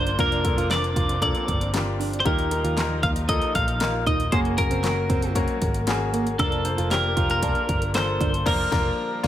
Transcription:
Already playing: G1 F3 A#3 D4 F4 A#4 C5
0.07 closed hi-hat
0.18 F1 F3 A#3 C4 D4 F4 A#4, kick, closed hi-hat
0.32 closed hi-hat
0.44 A#3 D4 F4 A4, kick, closed hi-hat
0.57 F1 F4, closed hi-hat
0.70 A#3 D4 F4 A#4 D5, snare, clap, closed hi-hat
0.84 closed hi-hat
0.96 F1 F4, kick, closed hi-hat
1.09 closed hi-hat
1.22 A#3 D4 F4 A4 D5, kick, closed hi-hat
1.35 closed hi-hat
1.48 G1, kick, closed hi-hat
1.61 closed hi-hat
1.73 A#3 D4 F4 G4, snare, clap, closed hi-hat
2.00 D4, open hi-hat
2.13 closed hi-hat
2.20 C5
2.25 D#2 A#2 F3 G3 A#3 D#4 F4 G4 A#4, kick, closed hi-hat
2.39 closed hi-hat
2.51 A#3 D#4 F4 A#4, closed hi-hat
2.64 D#2 F4, closed hi-hat
2.77 A#3 D#4 F4 A#4, snare, clap, closed hi-hat
3.03 D#2 F4 F5, kick, closed hi-hat
3.16 closed hi-hat
3.29 A#3 D#4 F4 A4 D#5, kick, closed hi-hat
3.42 closed hi-hat
3.55 A#1 F5, kick, closed hi-hat
3.68 closed hi-hat
3.80 A#3 D#4 F4 A#4, snare, clap, closed hi-hat
4.06 D#1 D#4 D#5, kick, closed hi-hat
4.20 closed hi-hat
4.32 F#1 C#3 F#3 G#3 A#3 C#4 F#4 G#4 C5, kick, closed hi-hat
4.45 closed hi-hat
4.58 A#3 C#4 F#4 A#4, kick, closed hi-hat
4.71 F#1 C4, closed hi-hat
4.84 A#3 C#4 F#4 A#4, snare, clap, closed hi-hat
5.09 F#1 C4, kick, closed hi-hat
5.22 closed hi-hat
5.35 A#3 C#4 F#4 A#4, kick, closed hi-hat
5.48 closed hi-hat
5.62 G#1, kick, closed hi-hat
5.74 closed hi-hat
5.87 A#3 C#4 F#4 G#4, snare, clap, closed hi-hat
6.13 A#3, closed hi-hat
6.27 closed hi-hat
6.39 F1 D3 F3 A#3 D4 F4 A4 A#4, kick, closed hi-hat
6.52 closed hi-hat
6.65 A#3 D4 F4 C5, closed hi-hat
6.78 F1 F4, closed hi-hat
6.91 A#3 D4 F4 G4 A#4, snare, clap, closed hi-hat
7.17 F1 F4, kick, closed hi-hat
7.30 A#4, closed hi-hat
7.42 A#3 D4 F4 A5, kick, closed hi-hat
7.55 closed hi-hat
7.69 G1, kick, closed hi-hat
7.82 closed hi-hat
7.94 A#3 D4 F4 A4 C5, snare, clap, closed hi-hat
8.20 G1 D4, kick, closed hi-hat
8.34 closed hi-hat
8.46 F1 F3 G3 A#3 D4 F4 A#4, kick, snare, crash
8.71 F1 A#3 D4 F4 A#4, kick, snare
9.23 F1 A#3 D4 F4, kick, snare

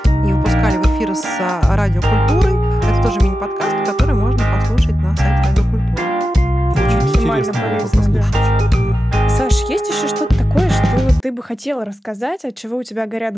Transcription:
0.04 C2 D#4, kick, closed hi-hat
0.45 A#1 A#3 D4 G4 A#4, closed hi-hat
0.70 muted clean electric guitar stroke, closed hi-hat
0.83 kick, cross-stick, closed hi-hat
1.23 A#3 D4 G4 A#4, closed hi-hat
1.49 closed hi-hat
1.63 G#1, kick, closed hi-hat
2.02 G#1 D#3 G#3 C4 G4 A#4, closed hi-hat
2.28 G#4, cross-stick, closed hi-hat
2.41 A#1, kick, cross-stick, closed hi-hat
2.81 G#1 D#3 G#3 C4 F4 G4, closed hi-hat
3.06 closed hi-hat
3.20 G4, kick, closed hi-hat
3.46 muted clean electric guitar stroke
3.60 D#3 G#3 C4 G4, closed hi-hat
3.85 closed hi-hat
3.99 G#1, kick, cross-stick, closed hi-hat
4.38 D#3 G#3 C4 G4, closed hi-hat
4.64 closed hi-hat
4.78 D#2, kick, closed hi-hat
5.17 C2 G3 A#3 D4 G4, closed hi-hat
5.43 cross-stick, closed hi-hat
5.56 A#1, kick, cross-stick, closed hi-hat
5.96 G3 A#3 D4 F4 G4, closed hi-hat
6.21 closed hi-hat
6.35 C2 F4, kick, closed hi-hat
6.76 A#1 G3 A#3 D4 G4, closed hi-hat
7.00 muted clean electric guitar stroke, closed hi-hat
7.14 kick, cross-stick, closed hi-hat
7.53 G3 A#3 D4 G4, closed hi-hat
7.79 closed hi-hat
7.93 G#1, kick, closed hi-hat
8.32 G#1 D#3 G#3 C4 G4 A#4, closed hi-hat
8.59 G#4, closed hi-hat
8.72 A#1 G4, kick, cross-stick, closed hi-hat
9.11 G#1 D#3 G#3 C4 G4 G#4, closed hi-hat
9.37 closed hi-hat
9.50 kick, closed hi-hat
9.77 muted clean electric guitar stroke
9.90 D#3 G#3 C4 G4, closed hi-hat
10.16 closed hi-hat
10.31 G#1, kick, snare
10.57 snare
10.69 D#3 G#3 C4 G4, snare
10.84 snare
10.97 snare
11.09 D#2, kick, closed hi-hat

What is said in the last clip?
и выпускали в эфир с э, радиокультурой. Это тоже мини-подкаст, который можно послушать на сайте Радиокультура. Очень интересно полезно, было бы послушать. Да. Да. Саш, есть еще что-то такое, что ты бы хотела рассказать, от чего у тебя горят